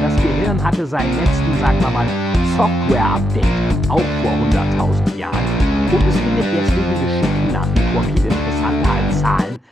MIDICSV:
0, 0, Header, 1, 5, 480
1, 0, Start_track
1, 0, Tempo, 541516
1, 166, Time_signature, 4, 2, 24, 8
1, 8475, End_track
2, 0, Start_track
2, 0, Title_t, "Twelve-string acoustic guitar"
2, 0, Program_c, 0, 25
2, 3999, Note_on_c, 0, 43, 74
2, 4004, Note_on_c, 0, 50, 73
2, 4009, Note_on_c, 0, 55, 74
2, 4012, Note_on_c, 0, 62, 72
2, 4017, Note_on_c, 0, 67, 82
2, 4023, Note_on_c, 0, 71, 73
2, 4231, Note_off_c, 0, 55, 0
2, 4242, Note_on_c, 0, 55, 52
2, 4243, Note_off_c, 0, 43, 0
2, 4245, Note_off_c, 0, 62, 0
2, 4246, Note_off_c, 0, 50, 0
2, 4252, Note_off_c, 0, 67, 0
2, 4255, Note_off_c, 0, 71, 0
2, 4256, Note_on_c, 0, 62, 53
2, 4265, Note_on_c, 0, 67, 61
2, 4276, Note_on_c, 0, 71, 58
2, 4485, Note_off_c, 0, 55, 0
2, 4490, Note_on_c, 0, 43, 72
2, 4492, Note_off_c, 0, 62, 0
2, 4496, Note_off_c, 0, 67, 0
2, 4498, Note_on_c, 0, 50, 73
2, 4501, Note_on_c, 0, 55, 73
2, 4502, Note_off_c, 0, 71, 0
2, 4506, Note_on_c, 0, 62, 75
2, 4514, Note_on_c, 0, 67, 73
2, 4516, Note_on_c, 0, 71, 86
2, 4602, Note_off_c, 0, 71, 0
2, 4609, Note_off_c, 0, 43, 0
2, 4612, Note_on_c, 0, 71, 60
2, 4613, Note_off_c, 0, 50, 0
2, 4613, Note_off_c, 0, 67, 0
2, 4614, Note_off_c, 0, 55, 0
2, 4617, Note_off_c, 0, 62, 0
2, 4623, Note_on_c, 0, 67, 52
2, 4631, Note_on_c, 0, 62, 46
2, 4645, Note_on_c, 0, 55, 45
2, 4717, Note_off_c, 0, 55, 0
2, 4728, Note_on_c, 0, 55, 51
2, 4730, Note_off_c, 0, 71, 0
2, 4731, Note_off_c, 0, 62, 0
2, 4736, Note_off_c, 0, 67, 0
2, 4741, Note_on_c, 0, 62, 60
2, 4752, Note_on_c, 0, 67, 51
2, 4761, Note_on_c, 0, 71, 64
2, 4835, Note_off_c, 0, 71, 0
2, 4846, Note_on_c, 0, 71, 47
2, 4848, Note_off_c, 0, 55, 0
2, 4851, Note_off_c, 0, 67, 0
2, 4855, Note_off_c, 0, 62, 0
2, 4861, Note_on_c, 0, 67, 49
2, 4867, Note_on_c, 0, 62, 44
2, 4878, Note_on_c, 0, 55, 37
2, 5198, Note_off_c, 0, 55, 0
2, 5207, Note_off_c, 0, 71, 0
2, 5208, Note_on_c, 0, 55, 57
2, 5209, Note_off_c, 0, 62, 0
2, 5215, Note_off_c, 0, 67, 0
2, 5219, Note_on_c, 0, 62, 51
2, 5231, Note_on_c, 0, 67, 62
2, 5243, Note_on_c, 0, 71, 59
2, 5439, Note_off_c, 0, 55, 0
2, 5441, Note_on_c, 0, 43, 76
2, 5445, Note_off_c, 0, 62, 0
2, 5447, Note_off_c, 0, 67, 0
2, 5450, Note_on_c, 0, 55, 84
2, 5451, Note_off_c, 0, 71, 0
2, 5451, Note_on_c, 0, 50, 86
2, 5455, Note_on_c, 0, 62, 86
2, 5457, Note_on_c, 0, 67, 89
2, 5462, Note_on_c, 0, 71, 94
2, 5662, Note_off_c, 0, 55, 0
2, 5672, Note_on_c, 0, 55, 66
2, 5676, Note_off_c, 0, 62, 0
2, 5681, Note_off_c, 0, 67, 0
2, 5685, Note_off_c, 0, 43, 0
2, 5687, Note_on_c, 0, 62, 69
2, 5690, Note_off_c, 0, 50, 0
2, 5691, Note_on_c, 0, 67, 74
2, 5692, Note_off_c, 0, 71, 0
2, 5702, Note_on_c, 0, 71, 69
2, 5786, Note_off_c, 0, 71, 0
2, 5797, Note_on_c, 0, 71, 46
2, 5798, Note_off_c, 0, 67, 0
2, 5800, Note_off_c, 0, 55, 0
2, 5808, Note_off_c, 0, 62, 0
2, 5809, Note_on_c, 0, 67, 49
2, 5819, Note_on_c, 0, 62, 51
2, 5830, Note_on_c, 0, 55, 46
2, 5919, Note_off_c, 0, 55, 0
2, 5923, Note_off_c, 0, 71, 0
2, 5923, Note_on_c, 0, 53, 85
2, 5929, Note_off_c, 0, 62, 0
2, 5929, Note_off_c, 0, 67, 0
2, 5932, Note_on_c, 0, 60, 75
2, 5938, Note_on_c, 0, 65, 87
2, 5944, Note_on_c, 0, 72, 91
2, 6146, Note_off_c, 0, 53, 0
2, 6156, Note_off_c, 0, 60, 0
2, 6156, Note_on_c, 0, 53, 54
2, 6167, Note_on_c, 0, 60, 53
2, 6171, Note_off_c, 0, 65, 0
2, 6174, Note_off_c, 0, 72, 0
2, 6181, Note_on_c, 0, 65, 61
2, 6185, Note_on_c, 0, 72, 57
2, 6402, Note_off_c, 0, 53, 0
2, 6402, Note_on_c, 0, 43, 81
2, 6406, Note_on_c, 0, 50, 79
2, 6407, Note_off_c, 0, 60, 0
2, 6411, Note_on_c, 0, 55, 82
2, 6415, Note_off_c, 0, 65, 0
2, 6416, Note_off_c, 0, 72, 0
2, 6418, Note_on_c, 0, 62, 68
2, 6420, Note_on_c, 0, 67, 80
2, 6424, Note_on_c, 0, 71, 85
2, 6506, Note_off_c, 0, 71, 0
2, 6516, Note_on_c, 0, 71, 49
2, 6517, Note_off_c, 0, 67, 0
2, 6525, Note_off_c, 0, 43, 0
2, 6527, Note_off_c, 0, 50, 0
2, 6527, Note_off_c, 0, 62, 0
2, 6527, Note_on_c, 0, 67, 54
2, 6529, Note_off_c, 0, 55, 0
2, 6538, Note_on_c, 0, 62, 46
2, 6549, Note_on_c, 0, 55, 38
2, 6625, Note_off_c, 0, 55, 0
2, 6635, Note_on_c, 0, 55, 47
2, 6639, Note_off_c, 0, 62, 0
2, 6642, Note_off_c, 0, 71, 0
2, 6648, Note_off_c, 0, 67, 0
2, 6649, Note_on_c, 0, 62, 58
2, 6659, Note_on_c, 0, 67, 59
2, 6665, Note_on_c, 0, 71, 57
2, 6751, Note_off_c, 0, 71, 0
2, 6761, Note_on_c, 0, 71, 46
2, 6762, Note_off_c, 0, 55, 0
2, 6767, Note_off_c, 0, 67, 0
2, 6769, Note_off_c, 0, 62, 0
2, 6778, Note_on_c, 0, 67, 52
2, 6787, Note_on_c, 0, 62, 44
2, 6794, Note_on_c, 0, 55, 41
2, 7110, Note_off_c, 0, 55, 0
2, 7120, Note_on_c, 0, 55, 60
2, 7123, Note_off_c, 0, 62, 0
2, 7125, Note_off_c, 0, 71, 0
2, 7133, Note_off_c, 0, 67, 0
2, 7133, Note_on_c, 0, 62, 63
2, 7145, Note_on_c, 0, 67, 59
2, 7150, Note_on_c, 0, 71, 56
2, 7357, Note_on_c, 0, 50, 81
2, 7361, Note_off_c, 0, 62, 0
2, 7364, Note_off_c, 0, 55, 0
2, 7369, Note_on_c, 0, 57, 93
2, 7371, Note_on_c, 0, 62, 87
2, 7376, Note_off_c, 0, 67, 0
2, 7379, Note_off_c, 0, 71, 0
2, 7380, Note_on_c, 0, 69, 103
2, 7583, Note_off_c, 0, 50, 0
2, 7593, Note_on_c, 0, 50, 62
2, 7596, Note_off_c, 0, 57, 0
2, 7606, Note_on_c, 0, 57, 65
2, 7607, Note_off_c, 0, 62, 0
2, 7614, Note_off_c, 0, 69, 0
2, 7618, Note_on_c, 0, 62, 69
2, 7627, Note_on_c, 0, 69, 66
2, 7705, Note_off_c, 0, 69, 0
2, 7716, Note_on_c, 0, 69, 47
2, 7721, Note_off_c, 0, 50, 0
2, 7721, Note_off_c, 0, 62, 0
2, 7727, Note_off_c, 0, 57, 0
2, 7732, Note_on_c, 0, 62, 47
2, 7748, Note_on_c, 0, 57, 37
2, 7836, Note_on_c, 0, 43, 72
2, 7841, Note_off_c, 0, 62, 0
2, 7842, Note_off_c, 0, 69, 0
2, 7842, Note_on_c, 0, 50, 74
2, 7846, Note_off_c, 0, 57, 0
2, 7849, Note_on_c, 0, 55, 70
2, 7852, Note_on_c, 0, 62, 75
2, 7856, Note_on_c, 0, 67, 79
2, 7864, Note_on_c, 0, 71, 74
2, 8058, Note_off_c, 0, 55, 0
2, 8068, Note_on_c, 0, 55, 65
2, 8075, Note_off_c, 0, 62, 0
2, 8080, Note_off_c, 0, 67, 0
2, 8082, Note_off_c, 0, 43, 0
2, 8085, Note_off_c, 0, 50, 0
2, 8086, Note_on_c, 0, 62, 54
2, 8088, Note_off_c, 0, 71, 0
2, 8090, Note_on_c, 0, 67, 56
2, 8099, Note_on_c, 0, 71, 65
2, 8318, Note_off_c, 0, 55, 0
2, 8318, Note_on_c, 0, 43, 76
2, 8320, Note_off_c, 0, 62, 0
2, 8322, Note_off_c, 0, 67, 0
2, 8323, Note_on_c, 0, 50, 78
2, 8328, Note_off_c, 0, 71, 0
2, 8328, Note_on_c, 0, 55, 78
2, 8330, Note_on_c, 0, 62, 76
2, 8332, Note_on_c, 0, 67, 81
2, 8339, Note_on_c, 0, 71, 93
2, 8426, Note_off_c, 0, 71, 0
2, 8433, Note_off_c, 0, 67, 0
2, 8437, Note_on_c, 0, 71, 54
2, 8443, Note_off_c, 0, 43, 0
2, 8444, Note_off_c, 0, 62, 0
2, 8444, Note_on_c, 0, 67, 51
2, 8445, Note_off_c, 0, 50, 0
2, 8448, Note_off_c, 0, 55, 0
2, 8475, Note_off_c, 0, 67, 0
2, 8475, Note_off_c, 0, 71, 0
2, 8475, End_track
3, 0, Start_track
3, 0, Title_t, "Overdriven electric guitar"
3, 0, Program_c, 1, 29
3, 0, Note_on_c, 1, 50, 88
3, 0, Note_on_c, 1, 57, 84
3, 0, Note_on_c, 1, 62, 87
3, 153, Note_off_c, 1, 50, 0
3, 155, Note_on_c, 1, 43, 61
3, 161, Note_off_c, 1, 57, 0
3, 163, Note_on_c, 1, 50, 84
3, 165, Note_off_c, 1, 62, 0
3, 171, Note_on_c, 1, 55, 92
3, 391, Note_off_c, 1, 43, 0
3, 392, Note_off_c, 1, 50, 0
3, 401, Note_off_c, 1, 55, 0
3, 402, Note_on_c, 1, 43, 53
3, 403, Note_on_c, 1, 50, 58
3, 596, Note_off_c, 1, 43, 0
3, 596, Note_off_c, 1, 50, 0
3, 879, Note_on_c, 1, 46, 81
3, 888, Note_on_c, 1, 53, 88
3, 889, Note_on_c, 1, 58, 89
3, 1116, Note_off_c, 1, 46, 0
3, 1120, Note_off_c, 1, 53, 0
3, 1120, Note_off_c, 1, 58, 0
3, 1120, Note_on_c, 1, 49, 79
3, 1126, Note_on_c, 1, 56, 92
3, 1131, Note_on_c, 1, 61, 97
3, 1356, Note_off_c, 1, 49, 0
3, 1359, Note_off_c, 1, 56, 0
3, 1360, Note_on_c, 1, 43, 76
3, 1362, Note_off_c, 1, 61, 0
3, 1372, Note_on_c, 1, 50, 70
3, 1376, Note_on_c, 1, 55, 87
3, 1596, Note_off_c, 1, 43, 0
3, 1597, Note_off_c, 1, 50, 0
3, 1600, Note_on_c, 1, 46, 90
3, 1604, Note_off_c, 1, 55, 0
3, 1607, Note_on_c, 1, 53, 93
3, 1615, Note_on_c, 1, 58, 94
3, 1837, Note_off_c, 1, 46, 0
3, 1840, Note_off_c, 1, 53, 0
3, 1844, Note_off_c, 1, 58, 0
3, 1844, Note_on_c, 1, 55, 85
3, 1850, Note_on_c, 1, 62, 87
3, 1856, Note_on_c, 1, 67, 96
3, 2079, Note_off_c, 1, 55, 0
3, 2081, Note_off_c, 1, 62, 0
3, 2081, Note_on_c, 1, 53, 71
3, 2084, Note_off_c, 1, 67, 0
3, 2089, Note_on_c, 1, 60, 73
3, 2092, Note_on_c, 1, 65, 77
3, 2557, Note_off_c, 1, 53, 0
3, 2561, Note_off_c, 1, 60, 0
3, 2562, Note_off_c, 1, 65, 0
3, 2563, Note_on_c, 1, 43, 73
3, 2568, Note_on_c, 1, 50, 78
3, 2577, Note_on_c, 1, 55, 89
3, 2789, Note_off_c, 1, 43, 0
3, 2790, Note_off_c, 1, 50, 0
3, 2800, Note_on_c, 1, 43, 58
3, 2801, Note_on_c, 1, 50, 57
3, 2805, Note_off_c, 1, 55, 0
3, 2996, Note_off_c, 1, 43, 0
3, 2996, Note_off_c, 1, 50, 0
3, 3037, Note_on_c, 1, 46, 81
3, 3043, Note_on_c, 1, 53, 89
3, 3047, Note_on_c, 1, 58, 91
3, 3275, Note_off_c, 1, 46, 0
3, 3278, Note_off_c, 1, 53, 0
3, 3280, Note_off_c, 1, 58, 0
3, 3288, Note_on_c, 1, 43, 53
3, 3291, Note_on_c, 1, 50, 57
3, 3480, Note_off_c, 1, 43, 0
3, 3481, Note_off_c, 1, 50, 0
3, 3518, Note_on_c, 1, 50, 79
3, 3528, Note_on_c, 1, 57, 89
3, 3530, Note_on_c, 1, 62, 92
3, 3996, Note_off_c, 1, 50, 0
3, 4001, Note_off_c, 1, 57, 0
3, 4002, Note_off_c, 1, 62, 0
3, 4004, Note_on_c, 1, 43, 74
3, 4013, Note_on_c, 1, 50, 71
3, 4022, Note_on_c, 1, 55, 80
3, 4236, Note_off_c, 1, 43, 0
3, 4240, Note_off_c, 1, 50, 0
3, 4247, Note_on_c, 1, 43, 58
3, 4248, Note_off_c, 1, 55, 0
3, 4250, Note_on_c, 1, 50, 60
3, 4440, Note_off_c, 1, 43, 0
3, 4441, Note_off_c, 1, 50, 0
3, 4728, Note_on_c, 1, 46, 83
3, 4732, Note_on_c, 1, 53, 77
3, 4737, Note_on_c, 1, 58, 87
3, 4961, Note_off_c, 1, 46, 0
3, 4963, Note_off_c, 1, 53, 0
3, 4965, Note_off_c, 1, 58, 0
3, 4968, Note_on_c, 1, 49, 83
3, 4973, Note_on_c, 1, 56, 90
3, 4978, Note_on_c, 1, 61, 83
3, 5201, Note_off_c, 1, 49, 0
3, 5202, Note_on_c, 1, 43, 82
3, 5203, Note_off_c, 1, 56, 0
3, 5206, Note_off_c, 1, 61, 0
3, 5210, Note_on_c, 1, 50, 77
3, 5215, Note_on_c, 1, 55, 84
3, 5438, Note_off_c, 1, 43, 0
3, 5442, Note_off_c, 1, 50, 0
3, 5444, Note_off_c, 1, 55, 0
3, 5451, Note_on_c, 1, 46, 85
3, 5459, Note_on_c, 1, 53, 92
3, 5466, Note_on_c, 1, 58, 88
3, 5681, Note_off_c, 1, 53, 0
3, 5683, Note_off_c, 1, 46, 0
3, 5684, Note_on_c, 1, 55, 77
3, 5689, Note_off_c, 1, 58, 0
3, 5692, Note_on_c, 1, 62, 88
3, 5696, Note_on_c, 1, 67, 78
3, 5919, Note_off_c, 1, 55, 0
3, 5923, Note_off_c, 1, 62, 0
3, 5925, Note_off_c, 1, 67, 0
3, 5927, Note_on_c, 1, 53, 80
3, 5930, Note_on_c, 1, 60, 83
3, 5937, Note_on_c, 1, 65, 77
3, 6400, Note_off_c, 1, 53, 0
3, 6400, Note_on_c, 1, 43, 89
3, 6402, Note_off_c, 1, 60, 0
3, 6406, Note_off_c, 1, 65, 0
3, 6408, Note_on_c, 1, 50, 82
3, 6413, Note_on_c, 1, 55, 94
3, 6634, Note_off_c, 1, 43, 0
3, 6641, Note_off_c, 1, 50, 0
3, 6643, Note_off_c, 1, 55, 0
3, 6644, Note_on_c, 1, 43, 62
3, 6650, Note_on_c, 1, 50, 66
3, 6838, Note_off_c, 1, 43, 0
3, 6841, Note_off_c, 1, 50, 0
3, 6881, Note_on_c, 1, 46, 92
3, 6886, Note_on_c, 1, 53, 82
3, 6897, Note_on_c, 1, 58, 93
3, 7117, Note_off_c, 1, 46, 0
3, 7120, Note_off_c, 1, 53, 0
3, 7125, Note_off_c, 1, 58, 0
3, 7128, Note_on_c, 1, 50, 63
3, 7129, Note_on_c, 1, 43, 51
3, 7320, Note_off_c, 1, 50, 0
3, 7321, Note_off_c, 1, 43, 0
3, 7358, Note_on_c, 1, 50, 96
3, 7368, Note_on_c, 1, 57, 98
3, 7372, Note_on_c, 1, 62, 89
3, 7826, Note_off_c, 1, 50, 0
3, 7832, Note_on_c, 1, 43, 75
3, 7836, Note_on_c, 1, 50, 85
3, 7837, Note_off_c, 1, 57, 0
3, 7841, Note_on_c, 1, 55, 77
3, 7843, Note_off_c, 1, 62, 0
3, 8061, Note_off_c, 1, 43, 0
3, 8067, Note_off_c, 1, 50, 0
3, 8071, Note_on_c, 1, 43, 54
3, 8077, Note_off_c, 1, 55, 0
3, 8077, Note_on_c, 1, 50, 55
3, 8272, Note_off_c, 1, 43, 0
3, 8275, Note_off_c, 1, 50, 0
3, 8475, End_track
4, 0, Start_track
4, 0, Title_t, "Fingered electric bass"
4, 0, Program_c, 2, 33
4, 0, Note_on_c, 2, 38, 88
4, 130, Note_off_c, 2, 38, 0
4, 157, Note_on_c, 2, 31, 81
4, 385, Note_off_c, 2, 31, 0
4, 399, Note_on_c, 2, 31, 84
4, 626, Note_off_c, 2, 31, 0
4, 876, Note_on_c, 2, 34, 73
4, 1104, Note_off_c, 2, 34, 0
4, 1115, Note_on_c, 2, 37, 81
4, 1344, Note_off_c, 2, 37, 0
4, 1361, Note_on_c, 2, 31, 73
4, 1587, Note_off_c, 2, 31, 0
4, 1595, Note_on_c, 2, 34, 87
4, 1824, Note_off_c, 2, 34, 0
4, 1836, Note_on_c, 2, 43, 82
4, 2065, Note_off_c, 2, 43, 0
4, 2078, Note_on_c, 2, 41, 74
4, 2529, Note_off_c, 2, 41, 0
4, 2564, Note_on_c, 2, 31, 79
4, 2789, Note_off_c, 2, 31, 0
4, 2800, Note_on_c, 2, 31, 70
4, 3027, Note_off_c, 2, 31, 0
4, 3040, Note_on_c, 2, 34, 81
4, 3267, Note_off_c, 2, 34, 0
4, 3281, Note_on_c, 2, 31, 74
4, 3507, Note_off_c, 2, 31, 0
4, 3520, Note_on_c, 2, 38, 89
4, 3970, Note_off_c, 2, 38, 0
4, 4002, Note_on_c, 2, 31, 82
4, 4228, Note_off_c, 2, 31, 0
4, 4248, Note_on_c, 2, 31, 73
4, 4471, Note_off_c, 2, 31, 0
4, 4732, Note_on_c, 2, 34, 87
4, 4953, Note_off_c, 2, 34, 0
4, 4966, Note_on_c, 2, 37, 78
4, 5190, Note_off_c, 2, 37, 0
4, 5208, Note_on_c, 2, 31, 80
4, 5431, Note_off_c, 2, 31, 0
4, 5447, Note_on_c, 2, 34, 86
4, 5671, Note_off_c, 2, 34, 0
4, 5689, Note_on_c, 2, 43, 72
4, 5912, Note_off_c, 2, 43, 0
4, 5924, Note_on_c, 2, 41, 82
4, 6372, Note_off_c, 2, 41, 0
4, 6404, Note_on_c, 2, 31, 77
4, 6629, Note_off_c, 2, 31, 0
4, 6642, Note_on_c, 2, 31, 69
4, 6868, Note_off_c, 2, 31, 0
4, 6884, Note_on_c, 2, 34, 85
4, 7109, Note_off_c, 2, 34, 0
4, 7126, Note_on_c, 2, 31, 76
4, 7350, Note_off_c, 2, 31, 0
4, 7358, Note_on_c, 2, 38, 86
4, 7809, Note_off_c, 2, 38, 0
4, 7840, Note_on_c, 2, 31, 80
4, 8067, Note_off_c, 2, 31, 0
4, 8078, Note_on_c, 2, 31, 82
4, 8306, Note_off_c, 2, 31, 0
4, 8475, End_track
5, 0, Start_track
5, 0, Title_t, "Drums"
5, 155, Note_on_c, 9, 42, 57
5, 157, Note_on_c, 9, 36, 97
5, 244, Note_off_c, 9, 42, 0
5, 246, Note_off_c, 9, 36, 0
5, 392, Note_on_c, 9, 42, 49
5, 481, Note_off_c, 9, 42, 0
5, 517, Note_on_c, 9, 42, 47
5, 606, Note_off_c, 9, 42, 0
5, 640, Note_on_c, 9, 42, 56
5, 646, Note_on_c, 9, 38, 100
5, 728, Note_off_c, 9, 42, 0
5, 734, Note_off_c, 9, 38, 0
5, 878, Note_on_c, 9, 42, 53
5, 967, Note_off_c, 9, 42, 0
5, 996, Note_on_c, 9, 42, 64
5, 1085, Note_off_c, 9, 42, 0
5, 1117, Note_on_c, 9, 36, 100
5, 1117, Note_on_c, 9, 42, 57
5, 1205, Note_off_c, 9, 36, 0
5, 1206, Note_off_c, 9, 42, 0
5, 1244, Note_on_c, 9, 38, 28
5, 1332, Note_off_c, 9, 38, 0
5, 1358, Note_on_c, 9, 42, 58
5, 1447, Note_off_c, 9, 42, 0
5, 1476, Note_on_c, 9, 36, 81
5, 1565, Note_off_c, 9, 36, 0
5, 1596, Note_on_c, 9, 42, 52
5, 1602, Note_on_c, 9, 38, 92
5, 1685, Note_off_c, 9, 42, 0
5, 1691, Note_off_c, 9, 38, 0
5, 1841, Note_on_c, 9, 42, 53
5, 1930, Note_off_c, 9, 42, 0
5, 2079, Note_on_c, 9, 36, 103
5, 2080, Note_on_c, 9, 42, 59
5, 2168, Note_off_c, 9, 36, 0
5, 2169, Note_off_c, 9, 42, 0
5, 2324, Note_on_c, 9, 42, 52
5, 2413, Note_off_c, 9, 42, 0
5, 2561, Note_on_c, 9, 42, 54
5, 2567, Note_on_c, 9, 38, 94
5, 2649, Note_off_c, 9, 42, 0
5, 2655, Note_off_c, 9, 38, 0
5, 2802, Note_on_c, 9, 42, 56
5, 2890, Note_off_c, 9, 42, 0
5, 2924, Note_on_c, 9, 42, 60
5, 3012, Note_off_c, 9, 42, 0
5, 3041, Note_on_c, 9, 36, 87
5, 3043, Note_on_c, 9, 42, 54
5, 3129, Note_off_c, 9, 36, 0
5, 3131, Note_off_c, 9, 42, 0
5, 3282, Note_on_c, 9, 36, 69
5, 3284, Note_on_c, 9, 42, 61
5, 3371, Note_off_c, 9, 36, 0
5, 3373, Note_off_c, 9, 42, 0
5, 3397, Note_on_c, 9, 42, 56
5, 3401, Note_on_c, 9, 36, 82
5, 3485, Note_off_c, 9, 42, 0
5, 3489, Note_off_c, 9, 36, 0
5, 3523, Note_on_c, 9, 42, 47
5, 3529, Note_on_c, 9, 38, 86
5, 3611, Note_off_c, 9, 42, 0
5, 3618, Note_off_c, 9, 38, 0
5, 3763, Note_on_c, 9, 42, 49
5, 3852, Note_off_c, 9, 42, 0
5, 4004, Note_on_c, 9, 36, 111
5, 4006, Note_on_c, 9, 42, 58
5, 4093, Note_off_c, 9, 36, 0
5, 4095, Note_off_c, 9, 42, 0
5, 4248, Note_on_c, 9, 42, 54
5, 4337, Note_off_c, 9, 42, 0
5, 4364, Note_on_c, 9, 42, 48
5, 4452, Note_off_c, 9, 42, 0
5, 4486, Note_on_c, 9, 42, 52
5, 4492, Note_on_c, 9, 38, 99
5, 4574, Note_off_c, 9, 42, 0
5, 4580, Note_off_c, 9, 38, 0
5, 4725, Note_on_c, 9, 42, 50
5, 4813, Note_off_c, 9, 42, 0
5, 4846, Note_on_c, 9, 42, 57
5, 4935, Note_off_c, 9, 42, 0
5, 4963, Note_on_c, 9, 42, 51
5, 4965, Note_on_c, 9, 36, 94
5, 5051, Note_off_c, 9, 42, 0
5, 5054, Note_off_c, 9, 36, 0
5, 5209, Note_on_c, 9, 42, 54
5, 5298, Note_off_c, 9, 42, 0
5, 5324, Note_on_c, 9, 36, 87
5, 5413, Note_off_c, 9, 36, 0
5, 5444, Note_on_c, 9, 42, 51
5, 5450, Note_on_c, 9, 38, 87
5, 5533, Note_off_c, 9, 42, 0
5, 5539, Note_off_c, 9, 38, 0
5, 5684, Note_on_c, 9, 42, 52
5, 5773, Note_off_c, 9, 42, 0
5, 5922, Note_on_c, 9, 42, 64
5, 5925, Note_on_c, 9, 36, 104
5, 6011, Note_off_c, 9, 42, 0
5, 6014, Note_off_c, 9, 36, 0
5, 6168, Note_on_c, 9, 42, 54
5, 6257, Note_off_c, 9, 42, 0
5, 6406, Note_on_c, 9, 42, 59
5, 6412, Note_on_c, 9, 38, 101
5, 6494, Note_off_c, 9, 42, 0
5, 6501, Note_off_c, 9, 38, 0
5, 6642, Note_on_c, 9, 42, 54
5, 6731, Note_off_c, 9, 42, 0
5, 6760, Note_on_c, 9, 42, 57
5, 6849, Note_off_c, 9, 42, 0
5, 6879, Note_on_c, 9, 42, 55
5, 6882, Note_on_c, 9, 36, 102
5, 6968, Note_off_c, 9, 42, 0
5, 6971, Note_off_c, 9, 36, 0
5, 7116, Note_on_c, 9, 42, 62
5, 7205, Note_off_c, 9, 42, 0
5, 7236, Note_on_c, 9, 42, 63
5, 7240, Note_on_c, 9, 36, 95
5, 7325, Note_off_c, 9, 42, 0
5, 7329, Note_off_c, 9, 36, 0
5, 7359, Note_on_c, 9, 42, 53
5, 7366, Note_on_c, 9, 38, 92
5, 7448, Note_off_c, 9, 42, 0
5, 7454, Note_off_c, 9, 38, 0
5, 7602, Note_on_c, 9, 42, 47
5, 7690, Note_off_c, 9, 42, 0
5, 7837, Note_on_c, 9, 42, 52
5, 7839, Note_on_c, 9, 36, 102
5, 7926, Note_off_c, 9, 42, 0
5, 7928, Note_off_c, 9, 36, 0
5, 8078, Note_on_c, 9, 42, 47
5, 8166, Note_off_c, 9, 42, 0
5, 8200, Note_on_c, 9, 42, 49
5, 8288, Note_off_c, 9, 42, 0
5, 8318, Note_on_c, 9, 42, 55
5, 8324, Note_on_c, 9, 38, 101
5, 8406, Note_off_c, 9, 42, 0
5, 8413, Note_off_c, 9, 38, 0
5, 8475, End_track
0, 0, End_of_file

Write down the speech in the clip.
das Gehirn hatte seinen letzten, sagen wir mal, Software-Update auch vor 100.000 Jahren und es findet deswegen Geschichten nach wie vor viel interessanter als Zahlen,